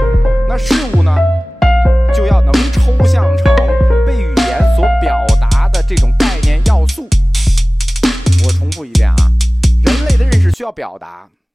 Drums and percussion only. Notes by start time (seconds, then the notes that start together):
0.71 snare
2.54 snare
3.58 cross-stick
4.37 snare
5.29 closed hi-hat
5.51 closed hi-hat
5.74 closed hi-hat
5.97 closed hi-hat
6.20 snare, closed hi-hat
6.43 closed hi-hat
6.66 closed hi-hat
6.89 closed hi-hat
7.12 closed hi-hat
7.35 open hi-hat
7.58 closed hi-hat
7.81 closed hi-hat
7.88 closed hi-hat
7.96 closed hi-hat
8.03 snare, closed hi-hat
8.26 closed hi-hat
8.32 closed hi-hat
8.38 closed hi-hat
8.44 closed hi-hat
8.49 closed hi-hat
8.72 closed hi-hat
8.95 closed hi-hat
9.18 closed hi-hat
9.41 closed hi-hat
9.63 closed hi-hat
9.87 snare, closed hi-hat
10.10 closed hi-hat
10.32 closed hi-hat